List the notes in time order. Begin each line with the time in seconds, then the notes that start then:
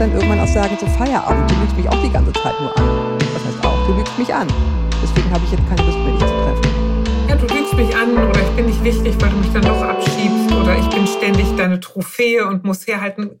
Already playing: C2 E4
0.20 E2 E4, ride
0.44 kick
0.63 ride
0.86 kick
1.06 ride
1.29 C2 C3 A3 E4 A4
1.49 snare, ride
1.92 G4, ride
2.15 kick
2.34 A4, ride
2.76 B2 A3 D4 B4, kick, ride
3.20 snare, open hi-hat
3.63 B1 B4, ride
4.06 ride
4.49 D2, kick, ride
4.73 A1
4.92 ride
5.16 snare
5.35 ride
5.58 kick
5.77 A1 A3 G4, kick, ride
6.20 A3 G4 B4 C5 D5, kick, ride
6.63 snare, ride
7.06 C2, ride
7.29 kick
7.49 G4, ride
7.72 kick
7.91 ride
8.16 A1 A3 G4 B4 C5 D5
8.34 snare, ride
9.20 kick, ride
9.43 ride
9.62 G3 A3 F#4 B4 C5 D5, kick, ride
10.05 snare, open hi-hat
10.49 C2 E4, ride
10.91 G4, ride
11.34 kick, ride